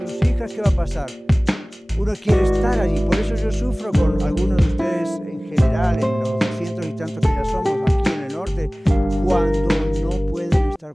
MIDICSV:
0, 0, Header, 1, 5, 480
1, 0, Start_track
1, 0, Tempo, 821918
1, 1341, Time_signature, 4, 2, 24, 8
1, 6284, End_track
2, 0, Start_track
2, 0, Title_t, "Nylon-string guitar"
2, 0, Program_c, 0, 24
2, 0, Note_on_c, 0, 67, 91
2, 510, Note_off_c, 0, 67, 0
2, 1352, Note_on_c, 0, 66, 92
2, 1593, Note_off_c, 0, 66, 0
2, 1593, Note_on_c, 0, 64, 80
2, 2763, Note_off_c, 0, 64, 0
2, 2798, Note_on_c, 0, 64, 84
2, 3006, Note_off_c, 0, 64, 0
2, 3516, Note_on_c, 0, 72, 76
2, 4205, Note_off_c, 0, 72, 0
2, 4233, Note_on_c, 0, 69, 76
2, 4443, Note_off_c, 0, 69, 0
2, 4470, Note_on_c, 0, 67, 71
2, 5162, Note_off_c, 0, 67, 0
2, 5435, Note_on_c, 0, 70, 82
2, 6124, Note_off_c, 0, 70, 0
2, 6153, Note_on_c, 0, 67, 74
2, 6284, Note_off_c, 0, 67, 0
2, 6284, End_track
3, 0, Start_track
3, 0, Title_t, "Tine electric piano"
3, 0, Program_c, 1, 4
3, 0, Control_c, 1, 64, 127
3, 0, Note_on_c, 1, 58, 79
3, 0, Note_on_c, 1, 65, 76
3, 0, Note_on_c, 1, 67, 70
3, 0, Note_on_c, 1, 72, 74
3, 0, Note_on_c, 1, 74, 77
3, 1319, Note_off_c, 1, 58, 0
3, 1323, Note_off_c, 1, 65, 0
3, 1326, Note_off_c, 1, 67, 0
3, 1330, Note_off_c, 1, 72, 0
3, 1330, Note_on_c, 1, 56, 80
3, 1334, Note_off_c, 1, 74, 0
3, 1337, Note_on_c, 1, 64, 67
3, 1345, Note_on_c, 1, 66, 78
3, 1350, Control_c, 1, 64, 0
3, 1354, Note_on_c, 1, 71, 72
3, 1361, Note_on_c, 1, 74, 83
3, 1453, Control_c, 1, 64, 127
3, 2276, Note_off_c, 1, 56, 0
3, 2280, Note_off_c, 1, 64, 0
3, 2284, Note_off_c, 1, 66, 0
3, 2288, Note_off_c, 1, 71, 0
3, 2292, Note_off_c, 1, 74, 0
3, 2292, Note_on_c, 1, 55, 66
3, 2297, Note_on_c, 1, 62, 56
3, 2305, Note_on_c, 1, 53, 56
3, 2309, Control_c, 1, 64, 0
3, 2311, Note_on_c, 1, 69, 55
3, 2317, Note_on_c, 1, 70, 57
3, 2323, Note_on_c, 1, 72, 69
3, 2416, Control_c, 1, 64, 127
3, 3237, Note_off_c, 1, 55, 0
3, 3240, Note_off_c, 1, 62, 0
3, 3244, Note_off_c, 1, 53, 0
3, 3247, Note_off_c, 1, 69, 0
3, 3250, Note_off_c, 1, 70, 0
3, 3251, Note_on_c, 1, 45, 76
3, 3253, Note_off_c, 1, 72, 0
3, 3259, Note_on_c, 1, 57, 65
3, 3267, Note_on_c, 1, 67, 69
3, 3269, Control_c, 1, 64, 0
3, 3275, Note_on_c, 1, 72, 67
3, 3282, Note_on_c, 1, 76, 80
3, 3367, Control_c, 1, 64, 127
3, 5153, Note_off_c, 1, 45, 0
3, 5156, Note_off_c, 1, 57, 0
3, 5161, Note_off_c, 1, 67, 0
3, 5164, Note_off_c, 1, 72, 0
3, 5168, Note_off_c, 1, 76, 0
3, 5173, Note_on_c, 1, 55, 64
3, 5180, Note_on_c, 1, 62, 69
3, 5187, Control_c, 1, 64, 0
3, 5188, Note_on_c, 1, 67, 65
3, 5195, Note_on_c, 1, 70, 60
3, 5203, Note_on_c, 1, 77, 85
3, 5306, Control_c, 1, 64, 127
3, 6284, Note_off_c, 1, 55, 0
3, 6284, Note_off_c, 1, 62, 0
3, 6284, Note_off_c, 1, 67, 0
3, 6284, Note_off_c, 1, 70, 0
3, 6284, Note_off_c, 1, 77, 0
3, 6284, End_track
4, 0, Start_track
4, 0, Title_t, "Sub bass"
4, 0, Program_c, 2, 38
4, 386, Note_on_c, 2, 29, 99
4, 586, Note_off_c, 2, 29, 0
4, 1105, Note_on_c, 2, 33, 93
4, 1225, Note_off_c, 2, 33, 0
4, 1340, Note_on_c, 2, 32, 100
4, 2183, Note_off_c, 2, 32, 0
4, 2306, Note_on_c, 2, 31, 102
4, 2506, Note_off_c, 2, 31, 0
4, 2544, Note_on_c, 2, 33, 101
4, 2745, Note_off_c, 2, 33, 0
4, 3261, Note_on_c, 2, 33, 88
4, 3463, Note_off_c, 2, 33, 0
4, 4225, Note_on_c, 2, 28, 95
4, 4426, Note_off_c, 2, 28, 0
4, 4943, Note_on_c, 2, 31, 95
4, 5065, Note_off_c, 2, 31, 0
4, 5181, Note_on_c, 2, 31, 105
4, 6023, Note_off_c, 2, 31, 0
4, 6284, End_track
5, 0, Start_track
5, 0, Title_t, "Drums"
5, 39, Note_on_c, 9, 82, 54
5, 55, Note_on_c, 9, 42, 49
5, 97, Note_off_c, 9, 82, 0
5, 113, Note_off_c, 9, 42, 0
5, 130, Note_on_c, 9, 36, 95
5, 145, Note_on_c, 9, 42, 57
5, 188, Note_off_c, 9, 36, 0
5, 203, Note_off_c, 9, 42, 0
5, 279, Note_on_c, 9, 82, 40
5, 295, Note_on_c, 9, 42, 43
5, 338, Note_off_c, 9, 82, 0
5, 353, Note_off_c, 9, 42, 0
5, 375, Note_on_c, 9, 82, 69
5, 384, Note_on_c, 9, 36, 89
5, 387, Note_on_c, 9, 42, 74
5, 433, Note_off_c, 9, 82, 0
5, 442, Note_off_c, 9, 36, 0
5, 445, Note_off_c, 9, 42, 0
5, 528, Note_on_c, 9, 82, 49
5, 532, Note_on_c, 9, 42, 45
5, 586, Note_off_c, 9, 82, 0
5, 591, Note_off_c, 9, 42, 0
5, 632, Note_on_c, 9, 42, 78
5, 690, Note_off_c, 9, 42, 0
5, 757, Note_on_c, 9, 36, 91
5, 764, Note_on_c, 9, 82, 52
5, 774, Note_on_c, 9, 42, 57
5, 815, Note_off_c, 9, 36, 0
5, 823, Note_off_c, 9, 82, 0
5, 832, Note_off_c, 9, 42, 0
5, 859, Note_on_c, 9, 82, 75
5, 862, Note_on_c, 9, 42, 72
5, 869, Note_on_c, 9, 38, 120
5, 874, Note_on_c, 9, 26, 93
5, 917, Note_off_c, 9, 82, 0
5, 920, Note_off_c, 9, 42, 0
5, 927, Note_off_c, 9, 38, 0
5, 932, Note_off_c, 9, 26, 0
5, 1002, Note_on_c, 9, 82, 44
5, 1009, Note_on_c, 9, 42, 53
5, 1061, Note_off_c, 9, 82, 0
5, 1067, Note_off_c, 9, 42, 0
5, 1105, Note_on_c, 9, 42, 69
5, 1164, Note_off_c, 9, 42, 0
5, 1254, Note_on_c, 9, 82, 53
5, 1255, Note_on_c, 9, 42, 50
5, 1313, Note_off_c, 9, 42, 0
5, 1313, Note_off_c, 9, 82, 0
5, 1332, Note_on_c, 9, 82, 78
5, 1338, Note_on_c, 9, 36, 118
5, 1347, Note_on_c, 9, 42, 89
5, 1390, Note_off_c, 9, 82, 0
5, 1397, Note_off_c, 9, 36, 0
5, 1405, Note_off_c, 9, 42, 0
5, 1477, Note_on_c, 9, 82, 51
5, 1491, Note_on_c, 9, 42, 40
5, 1535, Note_off_c, 9, 82, 0
5, 1550, Note_off_c, 9, 42, 0
5, 1579, Note_on_c, 9, 82, 41
5, 1592, Note_on_c, 9, 42, 56
5, 1637, Note_off_c, 9, 82, 0
5, 1650, Note_off_c, 9, 42, 0
5, 1725, Note_on_c, 9, 82, 39
5, 1731, Note_on_c, 9, 42, 43
5, 1784, Note_off_c, 9, 82, 0
5, 1789, Note_off_c, 9, 42, 0
5, 1821, Note_on_c, 9, 82, 58
5, 1824, Note_on_c, 9, 38, 108
5, 1828, Note_on_c, 9, 26, 90
5, 1830, Note_on_c, 9, 42, 79
5, 1879, Note_off_c, 9, 82, 0
5, 1882, Note_off_c, 9, 38, 0
5, 1886, Note_off_c, 9, 26, 0
5, 1889, Note_off_c, 9, 42, 0
5, 1960, Note_on_c, 9, 82, 56
5, 1975, Note_on_c, 9, 42, 46
5, 2018, Note_off_c, 9, 82, 0
5, 2033, Note_off_c, 9, 42, 0
5, 2065, Note_on_c, 9, 42, 59
5, 2124, Note_off_c, 9, 42, 0
5, 2200, Note_on_c, 9, 82, 43
5, 2216, Note_on_c, 9, 42, 41
5, 2259, Note_off_c, 9, 82, 0
5, 2274, Note_off_c, 9, 42, 0
5, 2295, Note_on_c, 9, 82, 65
5, 2304, Note_on_c, 9, 36, 89
5, 2307, Note_on_c, 9, 42, 77
5, 2353, Note_off_c, 9, 82, 0
5, 2362, Note_off_c, 9, 36, 0
5, 2365, Note_off_c, 9, 42, 0
5, 2446, Note_on_c, 9, 82, 52
5, 2453, Note_on_c, 9, 42, 45
5, 2505, Note_off_c, 9, 82, 0
5, 2511, Note_off_c, 9, 42, 0
5, 2553, Note_on_c, 9, 42, 78
5, 2611, Note_off_c, 9, 42, 0
5, 2677, Note_on_c, 9, 36, 100
5, 2682, Note_on_c, 9, 82, 50
5, 2693, Note_on_c, 9, 38, 38
5, 2695, Note_on_c, 9, 42, 56
5, 2735, Note_off_c, 9, 36, 0
5, 2740, Note_off_c, 9, 82, 0
5, 2751, Note_off_c, 9, 38, 0
5, 2754, Note_off_c, 9, 42, 0
5, 3251, Note_on_c, 9, 82, 78
5, 3259, Note_on_c, 9, 36, 112
5, 3268, Note_on_c, 9, 42, 88
5, 3309, Note_off_c, 9, 82, 0
5, 3317, Note_off_c, 9, 36, 0
5, 3326, Note_off_c, 9, 42, 0
5, 3396, Note_on_c, 9, 82, 47
5, 3410, Note_on_c, 9, 42, 36
5, 3455, Note_off_c, 9, 82, 0
5, 3469, Note_off_c, 9, 42, 0
5, 3500, Note_on_c, 9, 82, 43
5, 3512, Note_on_c, 9, 42, 51
5, 3558, Note_off_c, 9, 82, 0
5, 3571, Note_off_c, 9, 42, 0
5, 3646, Note_on_c, 9, 82, 43
5, 3652, Note_on_c, 9, 42, 40
5, 3705, Note_off_c, 9, 82, 0
5, 3710, Note_off_c, 9, 42, 0
5, 3743, Note_on_c, 9, 82, 54
5, 3744, Note_on_c, 9, 38, 99
5, 3748, Note_on_c, 9, 26, 82
5, 3750, Note_on_c, 9, 42, 70
5, 3801, Note_off_c, 9, 82, 0
5, 3802, Note_off_c, 9, 38, 0
5, 3807, Note_off_c, 9, 26, 0
5, 3809, Note_off_c, 9, 42, 0
5, 3882, Note_on_c, 9, 82, 51
5, 3895, Note_on_c, 9, 42, 44
5, 3940, Note_off_c, 9, 82, 0
5, 3953, Note_off_c, 9, 42, 0
5, 3985, Note_on_c, 9, 42, 55
5, 4043, Note_off_c, 9, 42, 0
5, 4122, Note_on_c, 9, 82, 37
5, 4135, Note_on_c, 9, 42, 38
5, 4180, Note_off_c, 9, 82, 0
5, 4193, Note_off_c, 9, 42, 0
5, 4216, Note_on_c, 9, 82, 68
5, 4223, Note_on_c, 9, 36, 78
5, 4226, Note_on_c, 9, 42, 74
5, 4275, Note_off_c, 9, 82, 0
5, 4282, Note_off_c, 9, 36, 0
5, 4284, Note_off_c, 9, 42, 0
5, 4368, Note_on_c, 9, 82, 49
5, 4372, Note_on_c, 9, 42, 43
5, 4427, Note_off_c, 9, 82, 0
5, 4431, Note_off_c, 9, 42, 0
5, 4466, Note_on_c, 9, 82, 45
5, 4472, Note_on_c, 9, 42, 77
5, 4524, Note_off_c, 9, 82, 0
5, 4530, Note_off_c, 9, 42, 0
5, 4597, Note_on_c, 9, 36, 89
5, 4604, Note_on_c, 9, 82, 47
5, 4613, Note_on_c, 9, 42, 51
5, 4655, Note_off_c, 9, 36, 0
5, 4663, Note_off_c, 9, 82, 0
5, 4672, Note_off_c, 9, 42, 0
5, 4699, Note_on_c, 9, 82, 69
5, 4701, Note_on_c, 9, 42, 73
5, 4708, Note_on_c, 9, 38, 115
5, 4712, Note_on_c, 9, 26, 91
5, 4758, Note_off_c, 9, 82, 0
5, 4759, Note_off_c, 9, 42, 0
5, 4766, Note_off_c, 9, 38, 0
5, 4771, Note_off_c, 9, 26, 0
5, 4843, Note_on_c, 9, 82, 45
5, 4849, Note_on_c, 9, 42, 52
5, 4901, Note_off_c, 9, 82, 0
5, 4907, Note_off_c, 9, 42, 0
5, 4946, Note_on_c, 9, 42, 63
5, 5004, Note_off_c, 9, 42, 0
5, 5095, Note_on_c, 9, 82, 50
5, 5096, Note_on_c, 9, 42, 46
5, 5154, Note_off_c, 9, 42, 0
5, 5154, Note_off_c, 9, 82, 0
5, 5172, Note_on_c, 9, 82, 79
5, 5179, Note_on_c, 9, 36, 114
5, 5187, Note_on_c, 9, 42, 91
5, 5230, Note_off_c, 9, 82, 0
5, 5237, Note_off_c, 9, 36, 0
5, 5246, Note_off_c, 9, 42, 0
5, 5318, Note_on_c, 9, 82, 48
5, 5330, Note_on_c, 9, 42, 35
5, 5376, Note_off_c, 9, 82, 0
5, 5389, Note_off_c, 9, 42, 0
5, 5419, Note_on_c, 9, 82, 44
5, 5432, Note_on_c, 9, 42, 50
5, 5478, Note_off_c, 9, 82, 0
5, 5491, Note_off_c, 9, 42, 0
5, 5566, Note_on_c, 9, 82, 43
5, 5572, Note_on_c, 9, 42, 37
5, 5624, Note_off_c, 9, 82, 0
5, 5630, Note_off_c, 9, 42, 0
5, 5663, Note_on_c, 9, 82, 54
5, 5665, Note_on_c, 9, 38, 107
5, 5669, Note_on_c, 9, 26, 84
5, 5671, Note_on_c, 9, 42, 72
5, 5722, Note_off_c, 9, 82, 0
5, 5723, Note_off_c, 9, 38, 0
5, 5728, Note_off_c, 9, 26, 0
5, 5730, Note_off_c, 9, 42, 0
5, 5802, Note_on_c, 9, 82, 50
5, 5817, Note_on_c, 9, 42, 46
5, 5860, Note_off_c, 9, 82, 0
5, 5875, Note_off_c, 9, 42, 0
5, 5906, Note_on_c, 9, 42, 53
5, 5964, Note_off_c, 9, 42, 0
5, 6042, Note_on_c, 9, 82, 42
5, 6058, Note_on_c, 9, 42, 37
5, 6100, Note_off_c, 9, 82, 0
5, 6116, Note_off_c, 9, 42, 0
5, 6136, Note_on_c, 9, 82, 65
5, 6145, Note_on_c, 9, 36, 91
5, 6148, Note_on_c, 9, 42, 75
5, 6195, Note_off_c, 9, 82, 0
5, 6203, Note_off_c, 9, 36, 0
5, 6207, Note_off_c, 9, 42, 0
5, 6284, End_track
0, 0, End_of_file